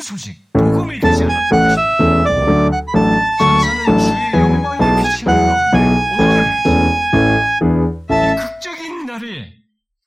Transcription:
0.54 A1 A2 E3 A3 C#4 A4
1.02 E1 E2 E3 A3 C#4 A4 A5
1.29 G#5
1.51 A1 A2 E3 A3 C#4 A4 F#5
1.77 E5
1.99 E1 E2 E3 A3 C#4 A4
2.25 B1 D5
2.36 C2
2.42 C#2
2.47 D2 D3 F#3 A3 D4 A4
2.72 F#5
2.88 B5
2.94 A1 A2 F#3 A3 D4 A4 A5
3.40 D2 D3 F#3 A3 D4 A4 C#6
3.63 B5
3.86 A1 A2 F#3 A3 D4 A4 A5
4.33 E2 E3 F#3 B3 E4 G#4 G#5
4.79 B1 B2 F#3 B3 E4 G#4 A5
5.04 G#5
5.26 E2 E3 F#3 B3 E4 G#4 F#5
5.72 B1 B2 F#3 B3 E4 G#4 G#5
6.18 A1 A2 E3 A3 C#4 A4
6.65 E1 E2 E3 A3 C#4 A4
7.13 A1 A2 E3 A3 C#4 A4
7.61 E2 E3 B3 D4 G#4
8.09 A1 C#4 E4 A4 E5 A5

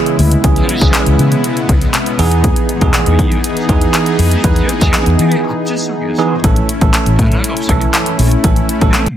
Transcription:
Already playing: C#3 E3 G#3 B3 C#4 E4 G#4
0.06 closed hi-hat
0.19 D2, open hi-hat
0.32 closed hi-hat
0.44 C#2 E3 B3 C#4 G#4, kick, closed hi-hat
0.56 closed hi-hat
0.69 closed hi-hat
0.81 C#2 E3 B3 C#4 G#4, kick, closed hi-hat
0.94 clap, closed hi-hat
1.06 C#2, closed hi-hat
1.19 C#3, closed hi-hat
1.32 closed hi-hat
1.44 closed hi-hat
1.57 closed hi-hat
1.69 C#2, kick, closed hi-hat
1.81 closed hi-hat
1.94 clap, closed hi-hat
2.06 closed hi-hat
2.19 E2 E3 B3 D#4 G#4, open hi-hat
2.31 closed hi-hat
2.44 kick, closed hi-hat
2.56 closed hi-hat
2.69 closed hi-hat
2.81 E2 E3 B3 D#4 G#4, kick, closed hi-hat
2.94 clap, closed hi-hat
3.06 E2, closed hi-hat
3.19 E3, kick, closed hi-hat
3.32 closed hi-hat
3.44 closed hi-hat
3.57 closed hi-hat
3.69 E2 E3 B3 D#4 G#4, kick, closed hi-hat
3.81 closed hi-hat
3.94 clap, closed hi-hat
4.06 closed hi-hat
4.19 F2, open hi-hat
4.31 closed hi-hat
4.44 E2 E3 B3 D#4 B4, kick, closed hi-hat
4.56 closed hi-hat
4.69 closed hi-hat
4.81 E2 E3 B3 D#4 G#4, kick, closed hi-hat
4.94 clap, closed hi-hat
5.06 E2, closed hi-hat
5.19 E3, closed hi-hat
5.32 closed hi-hat
6.19 E3 B3 D#4 G#4
6.44 A1 E3 A3 C#4 E4 A4, kick, closed hi-hat
6.56 closed hi-hat
6.69 closed hi-hat
6.81 A1 E3 A3 C#4 A4, kick, closed hi-hat
6.94 clap, closed hi-hat
7.06 A1, closed hi-hat
7.19 A2, kick, closed hi-hat
7.32 closed hi-hat
7.44 closed hi-hat
7.57 closed hi-hat
7.69 B1 E3 A3 C#4 A4, kick, closed hi-hat
7.81 closed hi-hat
7.94 clap, closed hi-hat
8.06 closed hi-hat
8.19 A#1, open hi-hat
8.31 closed hi-hat
8.44 A1 E3 A3 C#4 A4, kick, closed hi-hat
8.56 closed hi-hat
8.69 closed hi-hat
8.81 A1 E3 A3 C#4 A4, kick, closed hi-hat
8.94 clap, closed hi-hat

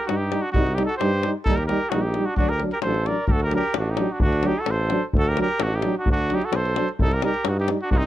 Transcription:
0.06 G2 G3 D#4 F#4, davul high
0.10 D#4
0.17 D#4 G4
0.32 G3 D#4, davul high
0.41 D4 F#4
0.52 C2 G3 D#4 F#4, davul low
0.57 D#4
0.66 davul high
0.75 G3 D#4 G4, davul high
0.80 D#4
0.85 F#4 A4, davul high
0.97 G4 C5, davul high
1.01 G2 G3 D#4
1.23 G3 D#4, davul high
1.45 D#2 G3 D#4 A4, davul low
1.55 G4 A#4, davul high
1.66 G3 G4 A#4, davul high
1.71 D#4
1.89 A#1 D#4 F#4, davul high
1.94 G3 D#4
2.01 D#4 G4
2.14 G3 D#4, davul high
2.26 D4 F#4
2.37 D2 F#3 D4 F#4, davul low
2.49 G4 A#4, davul high
2.60 F#3 D4, davul high
2.71 G4 A#4, davul high
2.82 A1 F#3 D4 A4 C5, davul high
2.94 davul high
3.06 F#3 D4 A#4 D5, davul high
3.27 D2 G4 A4 A#4, davul low
3.33 F#4
3.40 A#4, davul high
3.45 G4
3.51 F#3 D4 A#4, davul high
3.57 G4
3.63 davul high
3.74 A1 F#4, davul high
3.80 D4
3.90 D#4 G4
3.97 F#3 D4, davul high
4.12 D4 F#4
4.20 D2 F#4, davul low
4.25 D4
4.33 davul high
4.43 F#3 D4 G4, davul high
4.48 D#4
4.59 F#4 A4
4.66 A1, davul high
4.71 A4 C5
4.90 F#3 D4, davul high
5.13 D2, davul low
5.18 F#4 A4
5.25 A#4, davul high
5.29 G4
5.37 F#3 D4, davul high
5.41 G4 A#4
5.48 davul high
5.60 A1 F#4, davul high
5.64 D4
5.75 D#4 G4
5.82 F#3 D4, davul high
5.98 D4 F#4
6.06 D2, davul low
6.10 D4 F#4
6.19 davul high
6.30 F#3 D4 D#4, davul high
6.35 G4
6.42 F#4 A4, davul high
6.52 B1 A4 C5, davul high
6.65 davul high
6.76 F#3 D4, davul high
6.89 davul high
6.99 C2 D#4 A4, davul low
7.11 G4 A#4, davul high
7.22 G3 D#4 G4 A#4, davul high
7.34 davul high
7.45 G2 F#4, davul high
7.49 D#4
7.59 D#4 G4
7.68 G3 D#4, davul high
7.82 D4 F#4
7.91 C2 D#4 F#4, davul low
7.96 C4 D#4
8.03 davul high

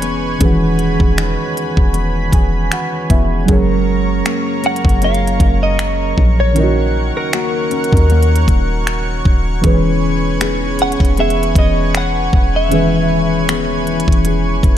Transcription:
Already playing: E1 E3 C#4 D#4 G#4 B4 C#5 D#5 G#5 C#6
0.02 B3, closed hi-hat
0.39 E1 D#3 E3 C#4 G#4 B5, kick, closed hi-hat
0.43 E3 B4 F#5
0.79 closed hi-hat
1.00 E1, kick
1.18 D#4, finger snap, closed hi-hat
1.57 closed hi-hat
1.77 E1, kick
1.94 B3, closed hi-hat
2.33 E1 G#5, kick, closed hi-hat
2.72 F#5, finger snap, closed hi-hat
3.10 E1 B3 E5, kick, closed hi-hat
3.46 F#1 F#3 C#4 G#4 A#4 C#5 A#5 C#6, kick, closed hi-hat
3.51 A#4 C#5
4.25 A#3 C#4, finger snap, closed hi-hat
4.64 C#4 F#5, closed hi-hat
4.76 closed hi-hat
4.85 F#1, kick
4.89 closed hi-hat
5.02 A#3 C#4 F4 F5, closed hi-hat
5.14 closed hi-hat
5.27 closed hi-hat
5.40 F#1, kick, closed hi-hat
5.63 D#5
5.79 finger snap, closed hi-hat
6.18 A#1, kick
6.40 C#5
6.53 D#3 C#4 E4 A#4 C#5 F#5, closed hi-hat
6.58 A#4 D#5
6.63 F#4
7.17 A#4
7.33 A#3 C#4 F#4, finger snap, closed hi-hat
7.71 C#4, closed hi-hat
7.84 closed hi-hat
7.93 D#2, kick
7.97 closed hi-hat
8.10 A#3 C#4 F#4, closed hi-hat
8.23 closed hi-hat
8.36 closed hi-hat
8.48 D#1, kick, closed hi-hat
8.87 finger snap, closed hi-hat
9.25 D#1, kick
9.61 E1 E3 C#4 G#4 B4 G#5, kick, closed hi-hat
9.66 B4 C#5
9.74 C#5
10.40 B3 D#4 G#4, finger snap, closed hi-hat
10.79 C#4 F#5, closed hi-hat
10.92 closed hi-hat
11.00 E1 D#4, kick
11.05 closed hi-hat
11.17 B3 G#4 E5, closed hi-hat
11.30 closed hi-hat
11.43 closed hi-hat
11.55 E1 D#5, kick, closed hi-hat
11.95 F#5, finger snap, closed hi-hat
12.33 E1, kick
12.56 E5
12.69 D#3 E3 C#4 G#4, closed hi-hat
12.74 E3 B4 E5
13.49 B3 G#4, finger snap, closed hi-hat
13.87 closed hi-hat
14.00 closed hi-hat
14.08 E1 D#5, kick
14.12 closed hi-hat
14.25 B3 G#4, closed hi-hat
14.63 E1, kick, closed hi-hat

